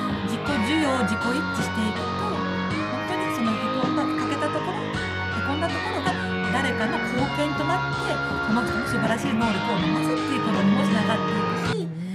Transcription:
0.00 0.43 G#3 medium
0.00 0.45 C4 medium
0.00 0.43 D#4 medium
0.00 0.45 C5 medium
0.00 0.42 D#5 medium
0.08 0.39 G#1 medium
0.08 0.45 G#2 medium
0.08 0.45 D#3 medium
0.08 0.44 G#3 medium
0.08 mid tom medium
0.45 0.79 F#1 medium
0.45 2.33 F#2 medium
0.45 2.69 F#3 medium
0.45 2.69 A#3 medium
0.45 2.69 C#4 medium
0.45 2.69 A#4 medium
0.45 2.69 C#5 medium
0.45 0.82 F#5 medium
0.45 kick medium
0.45 crash loud
0.45 tambourine medium
0.83 1.17 F#1 medium
0.83 1.54 F5 loud
0.83 closed hi-hat medium
0.83 tambourine soft
1.21 1.86 F#1 medium
1.21 2.70 C#4 medium
1.21 closed hi-hat soft
1.21 tambourine medium
1.58 2.32 F#3 medium
1.58 1.97 F#5 medium
1.58 snare loud
1.58 closed hi-hat medium
1.96 2.28 F#1 medium
1.96 2.70 A#3 medium
1.96 2.34 D#5 medium
1.96 closed hi-hat medium
1.96 tambourine medium
2.33 2.65 F#1 medium
2.33 2.70 F#3 medium
2.33 2.71 C#5 medium
2.33 closed hi-hat medium
2.70 3.03 G#1 medium
2.70 4.57 G#2 medium
2.70 4.93 G#3 medium
2.70 4.92 C4 medium
2.70 4.92 D#4 medium
2.70 4.92 C5 medium
2.70 4.92 D#5 medium
2.70 4.53 D#5 medium
2.70 kick medium
2.70 closed hi-hat medium
2.70 tambourine medium
3.07 3.40 G#1 medium
3.07 closed hi-hat medium
3.07 tambourine soft
3.45 3.77 G#1 medium
3.45 4.94 C4 medium
3.45 closed hi-hat medium
3.45 tambourine medium
3.81 4.14 G#1 medium
3.81 4.56 D#3 medium
3.81 snare loud
3.81 closed hi-hat medium
4.18 4.51 G#1 medium
4.18 4.94 G#3 medium
4.18 closed hi-hat medium
4.18 tambourine medium
4.56 4.89 G#1 medium
4.56 4.94 D#3 medium
4.56 closed hi-hat medium
4.93 5.27 F#1 medium
4.93 6.81 F#2 medium
4.93 7.15 A#3 medium
4.93 9.37 C#4 medium
4.93 7.16 F#4 medium
4.93 7.15 C#5 medium
4.93 7.15 F#5 medium
4.93 5.33 F#5 medium
4.93 kick loud
4.93 closed hi-hat medium
4.93 tambourine medium
5.30 5.63 F#1 medium
5.30 5.51 F5 medium
5.30 closed hi-hat medium
5.30 tambourine soft
5.51 5.70 F#5 medium
5.68 6.32 F#1 medium
5.68 7.18 C#4 medium
5.68 5.80 A#5 medium
5.68 closed hi-hat medium
5.68 tambourine medium
6.06 6.79 F#3 medium
6.06 6.80 F#5 medium
6.06 snare loud
6.06 closed hi-hat medium
6.43 6.75 F#1 medium
6.43 7.18 A#3 medium
6.43 closed hi-hat medium
6.43 tambourine medium
6.80 7.13 C#2 medium
6.80 7.18 F#3 medium
6.80 6.87 F#5 medium
6.80 closed hi-hat medium
6.88 6.95 G#5 medium
6.97 7.18 F#5 medium
7.17 7.50 C#2 medium
7.17 9.04 C#3 medium
7.17 9.40 G#3 medium
7.17 9.39 F4 medium
7.17 9.40 C#5 medium
7.17 9.40 F5 medium
7.17 9.01 F5 medium
7.17 kick loud
7.17 high tom soft
7.17 tambourine medium
7.55 7.87 C#2 medium
7.55 high tom medium
7.55 tambourine soft
7.92 8.25 C#2 medium
7.92 9.42 F4 medium
7.92 kick medium
7.92 tambourine medium
8.29 8.62 C#2 medium
8.29 9.03 G#3 medium
8.29 mid tom medium
8.48 snare medium
8.48 tambourine soft
8.66 8.99 C#2 medium
8.66 9.42 C#4 medium
8.66 mid tom medium
8.66 tambourine medium
8.86 floor tom medium
8.86 tambourine soft
9.04 9.36 G1 medium
9.04 9.42 G#3 medium
9.04 snare loud
9.24 snare medium
9.41 9.69 G#1 medium
9.41 11.29 G#2 medium
9.41 11.64 G#3 medium
9.41 11.64 A#3 medium
9.41 11.63 D#4 medium
9.41 11.64 A#4 medium
9.41 11.64 D#5 medium
9.41 9.80 F5 medium
9.41 kick loud
9.41 crash loud
9.41 tambourine loud
9.60 tambourine soft
9.77 10.06 D#2 medium
9.77 10.53 D#3 medium
9.77 10.50 D#5 medium
9.77 kick medium
9.77 ride medium
10.16 10.43 G#1 medium
10.16 10.90 G#3 medium
10.16 ride medium
10.16 tambourine loud
10.50 10.81 G#1 medium
10.50 11.66 D#3 medium
10.50 10.89 C#5 medium
10.50 ride medium
10.50 tambourine soft
10.54 snare loud
10.89 11.18 G#1 medium
10.89 11.66 G#3 medium
10.89 11.67 D#5 medium
10.89 ride medium
10.89 tambourine medium
11.28 11.55 G#1 medium
11.28 11.66 A#3 medium
11.28 ride medium
11.63 11.73 B1 medium
11.63 11.73 B2 medium
11.63 11.73 F#3 medium
11.63 11.73 B3 medium
11.63 11.73 C#4 medium
11.63 11.73 B4 medium
11.63 11.73 C#5 medium
11.63 11.73 F#5 medium
11.63 kick loud
11.63 ride medium
11.63 tambourine loud

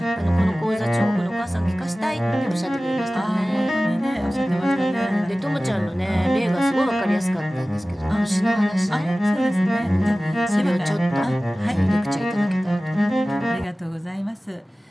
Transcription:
0.03 0.19 A#3 medium
0.20 0.35 F2 medium
0.38 0.53 F#3 medium
0.53 0.68 D#3 medium
0.66 0.83 A3 medium
0.82 0.98 A#2 medium
1.00 1.16 G#3 medium
1.15 1.31 F3 medium
1.32 1.48 A#3 medium
1.47 1.64 F2 medium
1.65 1.82 F#3 medium
1.80 1.98 F3 medium
1.98 2.16 A3 medium
2.15 2.33 A#2 medium
2.33 2.51 C4 medium
2.49 2.67 F3 soft
2.68 2.85 C#4 medium
2.81 2.99 C4 medium
2.98 3.17 A#3 medium
3.15 3.34 G#3 medium
3.31 3.49 F#3 medium
3.50 3.67 C4 medium
3.68 3.85 D#4 medium
3.84 4.02 F3 soft
4.02 4.18 C#4 soft
4.19 4.34 C#2 medium
4.36 4.51 C4 medium
4.49 4.65 F3 medium
4.63 4.80 C#4 medium
4.79 4.96 C4 medium
4.95 5.12 A#3 medium
5.11 5.28 G#3 medium
5.27 5.44 F#3 medium
5.43 5.60 D#3 medium
5.60 5.77 C3 medium
5.75 5.92 G#2 medium
5.92 6.09 F#2 medium
6.08 6.25 F2 medium
6.26 6.42 C4 medium
6.42 6.58 F3 medium
6.58 6.74 C#4 medium
6.74 6.90 C4 medium
6.89 7.05 A#3 medium
7.06 7.21 G#3 medium
7.22 7.37 F#3 medium
7.38 7.53 D#3 medium
7.53 7.68 C3 medium
7.69 7.84 G#2 medium
7.84 7.99 F2 medium
7.98 8.14 D#2 medium
8.13 8.29 G#3 medium
8.31 8.45 F#3 medium
8.46 8.61 A#3 medium
8.59 8.75 G#3 medium
8.74 8.90 F#3 medium
8.89 9.05 D#3 medium
9.05 9.21 F3 medium
9.20 9.36 G#3 medium
9.38 9.54 C4 medium
9.53 9.69 F#3 medium
9.69 9.85 A#3 medium
9.86 10.02 F#2 medium
10.04 10.18 G#3 medium
10.19 10.34 D#3 medium
10.35 10.50 A#3 medium
10.51 10.65 G#3 medium
10.65 10.80 F#3 medium
10.81 10.96 D#3 medium
10.98 11.12 F3 medium
11.13 11.27 C#3 medium
11.27 11.42 C3 medium
11.43 11.57 A#2 medium
11.58 11.72 G#2 medium
11.73 11.88 F#2 medium
11.90 12.04 G#3 medium
12.06 12.20 C#3 medium
12.21 12.35 A#3 medium
12.35 12.49 G#3 medium
12.50 12.65 F#3 medium
12.66 12.81 F3 medium
12.81 12.96 D#3 medium
12.97 13.11 G#3 medium
13.12 13.27 C4 medium
13.28 13.43 C#3 medium
13.43 13.59 A#3 medium
13.61 13.64 D#2 medium

